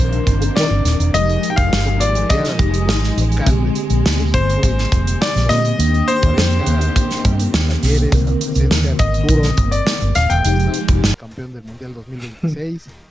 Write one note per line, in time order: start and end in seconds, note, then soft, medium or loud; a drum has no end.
0.00 0.19 A#1 medium
0.00 1.12 C3 medium
0.00 1.09 D#3 medium
0.00 3.43 D#3 medium
0.00 1.12 A#3 medium
0.00 1.10 C4 medium
0.00 1.10 D4 medium
0.00 1.12 D4 medium
0.00 1.10 A#4 medium
0.00 0.52 C5 medium
0.13 closed hi-hat soft
0.27 0.48 G1 medium
0.27 kick medium
0.27 closed hi-hat medium
0.42 closed hi-hat medium
0.55 1.10 D5 medium
0.55 snare loud
0.70 0.81 G1 medium
0.85 0.95 D#1 medium
0.85 snare soft
0.85 closed hi-hat medium
1.00 1.10 E1 medium
1.00 closed hi-hat soft
1.13 1.35 F1 medium
1.13 2.56 F3 medium
1.13 3.44 F3 medium
1.13 2.56 G#3 medium
1.13 5.75 G#3 medium
1.13 3.44 G4 medium
1.13 2.57 G4 medium
1.13 1.48 D#5 loud
1.13 closed hi-hat medium
1.29 closed hi-hat soft
1.43 closed hi-hat medium
1.50 1.57 G5 medium
1.56 1.68 F1 medium
1.56 2.02 F5 medium
1.56 kick medium
1.56 closed hi-hat soft
1.73 2.01 G1 medium
1.73 snare loud
1.86 closed hi-hat soft
2.00 2.22 G#1 loud
2.00 2.31 D5 medium
2.00 closed hi-hat medium
2.15 closed hi-hat soft
2.29 3.13 D#5 medium
2.29 kick medium
2.29 closed hi-hat medium
2.45 snare soft
2.45 closed hi-hat soft
2.59 2.88 F1 medium
2.59 3.46 F3 soft
2.59 3.44 G#3 soft
2.59 3.47 D#4 soft
2.59 3.46 G4 soft
2.59 kick medium
2.59 closed hi-hat medium
2.74 closed hi-hat medium
2.88 3.10 G#1 medium
2.88 snare loud
3.04 snare soft
3.17 3.38 A1 medium
3.17 closed hi-hat medium
3.32 closed hi-hat soft
3.45 3.68 A#1 medium
3.45 3.52 C3 medium
3.45 5.46 G#3 medium
3.45 10.41 A#3 medium
3.45 5.46 C4 medium
3.45 10.41 C4 medium
3.45 5.46 G4 medium
3.45 kick medium
3.45 closed hi-hat medium
3.51 5.48 D3 medium
3.75 closed hi-hat medium
3.90 4.01 A#1 medium
3.90 closed hi-hat soft
4.05 4.35 D2 medium
4.05 snare loud
4.20 closed hi-hat soft
4.34 4.55 G1 medium
4.34 5.24 C5 medium
4.34 kick medium
4.34 closed hi-hat medium
4.50 closed hi-hat soft
4.63 4.84 G#1 medium
4.63 kick medium
4.63 closed hi-hat medium
4.78 snare soft
4.92 5.13 F1 medium
4.92 kick medium
4.92 closed hi-hat medium
5.07 closed hi-hat medium
5.21 5.51 D5 medium
5.21 snare loud
5.36 5.46 A#1 medium
5.36 snare soft
5.36 closed hi-hat soft
5.49 5.71 A#2 medium
5.49 5.79 D3 soft
5.49 5.79 G#3 soft
5.49 5.79 C4 soft
5.49 5.79 G4 medium
5.49 6.10 D#5 loud
5.49 snare soft
5.49 closed hi-hat medium
5.65 closed hi-hat soft
5.78 6.00 D#2 medium
5.78 8.07 D#3 medium
5.78 8.10 D#3 medium
5.78 8.08 A#3 medium
5.78 8.08 D4 soft
5.78 8.10 G4 medium
5.78 8.08 G4 medium
5.78 closed hi-hat medium
5.94 closed hi-hat soft
6.08 7.20 C5 loud
6.08 closed hi-hat medium
6.23 6.34 D#2 loud
6.23 kick medium
6.23 closed hi-hat medium
6.37 6.58 F2 medium
6.37 snare loud
6.52 closed hi-hat soft
6.66 6.88 D#2 medium
6.66 closed hi-hat medium
6.81 closed hi-hat soft
6.96 kick medium
6.96 closed hi-hat medium
7.11 snare soft
7.11 closed hi-hat soft
7.25 7.46 G2 medium
7.25 kick medium
7.25 closed hi-hat medium
7.39 closed hi-hat medium
7.54 7.75 D#2 medium
7.54 snare loud
7.69 snare soft
7.83 8.04 B1 medium
7.83 snare soft
7.83 open hi-hat medium
7.97 closed hi-hat soft
8.11 8.34 C2 loud
8.11 10.43 C3 medium
8.11 10.41 D3 medium
8.11 10.41 C4 medium
8.11 10.42 A#4 medium
8.11 kick loud
8.11 closed hi-hat medium
8.18 10.44 D#3 medium
8.27 closed hi-hat soft
8.41 closed hi-hat medium
8.55 8.66 C2 medium
8.55 closed hi-hat medium
8.70 8.91 D#2 medium
8.70 snare loud
8.85 closed hi-hat soft
8.99 9.21 G#1 medium
8.99 9.74 D#5 medium
8.99 kick medium
8.99 closed hi-hat medium
9.14 closed hi-hat soft
9.29 9.50 A#1 medium
9.29 kick medium
9.29 closed hi-hat medium
9.43 snare soft
9.43 closed hi-hat soft
9.57 9.79 G1 medium
9.57 kick medium
9.57 closed hi-hat medium
9.71 10.17 D5 medium
9.71 closed hi-hat medium
9.87 snare loud
10.01 10.12 G1 medium
10.01 closed hi-hat soft
10.15 10.26 D#1 medium
10.15 10.31 F5 loud
10.15 snare soft
10.15 closed hi-hat medium
10.30 10.41 E1 medium
10.30 10.84 G5 medium
10.30 closed hi-hat soft
10.44 10.66 F1 medium
10.44 11.14 F3 medium
10.44 11.14 G#3 medium
10.44 11.14 D#4 medium
10.44 11.14 G4 medium
10.44 closed hi-hat medium
10.60 closed hi-hat soft
10.74 closed hi-hat medium
10.88 10.99 F1 loud
10.88 kick medium
10.88 closed hi-hat soft
11.03 11.14 G1 medium
11.03 snare loud